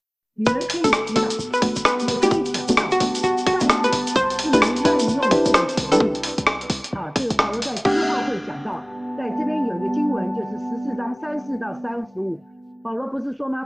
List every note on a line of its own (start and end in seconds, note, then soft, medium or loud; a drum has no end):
0.46 0.77 G1 medium
0.46 4.16 B3 medium
0.46 0.66 B4 loud
0.46 kick loud
0.46 shaker medium
0.61 closed hi-hat soft
0.61 shaker soft
0.70 open hi-hat loud
0.84 1.12 G1 medium
0.84 1.01 A3 medium
0.84 1.01 B3 medium
0.84 1.01 D4 medium
0.84 1.01 F#4 medium
0.84 1.01 A4 medium
0.84 4.91 F#5 medium
0.84 closed hi-hat medium
0.84 shaker medium
0.93 cross-stick loud
0.93 shaker medium
1.07 4.91 G4 medium
1.07 closed hi-hat soft
1.07 shaker soft
1.16 1.26 G1 medium
1.16 1.35 A3 medium
1.16 1.35 B3 medium
1.16 1.35 D4 medium
1.16 1.35 F#4 medium
1.16 1.36 A4 loud
1.16 open hi-hat loud
1.30 closed hi-hat medium
1.30 shaker medium
1.39 1.49 D1 loud
1.39 shaker medium
1.54 1.71 B4 medium
1.54 shaker soft
1.62 1.76 A3 medium
1.62 1.76 B3 medium
1.62 1.76 D4 medium
1.62 1.76 F#4 loud
1.62 kick loud
1.62 open hi-hat loud
1.76 1.82 G1 loud
1.76 4.75 A5 medium
1.76 closed hi-hat medium
1.76 shaker medium
1.85 2.05 B4 medium
1.85 cross-stick loud
1.85 shaker medium
2.00 closed hi-hat soft
2.00 shaker soft
2.08 2.18 G1 loud
2.08 open hi-hat loud
2.23 2.39 A3 medium
2.23 2.39 B3 medium
2.23 2.39 D4 medium
2.23 2.39 F#4 medium
2.23 2.40 G4 medium
2.23 closed hi-hat medium
2.23 shaker medium
2.31 2.62 G1 medium
2.31 kick loud
2.31 shaker medium
2.45 closed hi-hat soft
2.45 shaker soft
2.54 open hi-hat loud
2.68 2.96 G1 medium
2.68 2.77 A3 medium
2.68 2.77 B3 medium
2.68 2.77 D4 medium
2.68 2.77 F#4 loud
2.68 closed hi-hat medium
2.68 shaker medium
2.77 cross-stick loud
2.77 shaker medium
2.91 3.09 F#4 medium
2.91 closed hi-hat soft
2.91 shaker soft
3.00 3.11 G1 medium
3.00 3.20 A3 medium
3.00 3.20 B3 medium
3.00 3.20 D4 medium
3.00 3.20 F#4 loud
3.00 open hi-hat loud
3.15 closed hi-hat medium
3.15 shaker medium
3.23 3.34 D1 loud
3.23 3.39 F#4 medium
3.23 shaker medium
3.38 shaker soft
3.47 3.66 F#4 medium
3.47 kick loud
3.47 open hi-hat loud
3.60 3.67 G1 loud
3.60 3.78 A3 medium
3.60 3.78 B3 medium
3.60 3.78 D4 medium
3.60 3.78 F#4 medium
3.60 closed hi-hat medium
3.60 shaker medium
3.69 cross-stick loud
3.69 shaker medium
3.84 4.01 B4 medium
3.84 closed hi-hat soft
3.84 shaker soft
3.93 4.03 G1 loud
3.93 open hi-hat loud
4.07 closed hi-hat medium
4.07 shaker medium
4.16 4.46 C2 loud
4.16 6.00 C4 medium
4.16 4.35 C5 loud
4.16 kick loud
4.16 shaker medium
4.26 6.00 E4 medium
4.30 closed hi-hat soft
4.30 shaker soft
4.39 open hi-hat loud
4.53 4.81 C2 medium
4.53 4.70 D4 medium
4.53 4.70 E4 medium
4.53 4.70 G4 medium
4.53 4.71 B4 medium
4.53 4.70 B4 medium
4.53 closed hi-hat medium
4.53 shaker medium
4.58 6.00 B5 medium
4.62 cross-stick loud
4.62 shaker medium
4.70 6.00 D5 medium
4.76 closed hi-hat soft
4.76 shaker soft
4.85 4.95 C2 medium
4.85 5.04 D4 medium
4.85 5.04 E4 medium
4.85 5.04 G4 medium
4.85 5.04 B4 medium
4.85 5.05 B4 medium
4.85 open hi-hat loud
4.99 closed hi-hat medium
4.99 shaker medium
5.08 5.18 G1 loud
5.08 shaker medium
5.23 5.40 C5 medium
5.23 shaker soft
5.31 5.45 D4 medium
5.31 5.45 E4 medium
5.31 5.45 G4 medium
5.31 5.45 B4 loud
5.31 kick loud
5.31 open hi-hat loud
5.45 5.52 C2 loud
5.45 closed hi-hat medium
5.45 shaker medium
5.54 5.74 C5 medium
5.54 cross-stick loud
5.54 shaker medium
5.69 closed hi-hat soft
5.69 shaker soft
5.77 5.88 C2 loud
5.77 open hi-hat loud
5.92 6.08 D4 medium
5.92 6.08 E4 medium
5.92 6.08 G4 medium
5.92 6.00 A4 medium
5.92 6.08 B4 medium
5.92 closed hi-hat medium
5.92 shaker medium
6.00 6.31 C2 medium
6.00 kick loud
6.15 closed hi-hat soft
6.23 open hi-hat loud
6.38 6.66 C2 medium
6.38 closed hi-hat medium
6.47 cross-stick loud
6.61 closed hi-hat soft
6.70 6.80 C2 medium
6.70 open hi-hat medium
6.84 closed hi-hat medium
6.93 7.03 G1 loud
7.16 kick loud
7.16 open hi-hat loud
7.30 7.64 C2 loud
7.30 closed hi-hat medium
7.39 cross-stick loud
7.53 closed hi-hat soft
7.62 7.80 G1 loud
7.62 open hi-hat loud
7.77 closed hi-hat medium
7.85 9.19 G1 medium
7.85 12.05 A3 medium
7.85 12.05 B3 medium
7.85 12.05 D4 medium
7.85 12.05 G4 medium
7.85 12.05 F#5 medium
7.85 kick loud
7.85 crash medium
7.94 12.13 G3 medium
8.01 12.21 F#5 medium
8.06 12.26 A5 medium